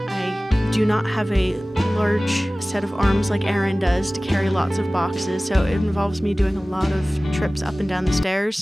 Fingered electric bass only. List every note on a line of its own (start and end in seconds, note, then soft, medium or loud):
0.00 0.48 B2 medium
0.52 1.74 A2 medium
1.77 2.99 F#2 medium
3.03 4.25 G2 medium
4.30 5.52 F#2 medium
5.55 6.78 E2 medium
6.82 8.04 D2 medium
8.07 8.23 B1 medium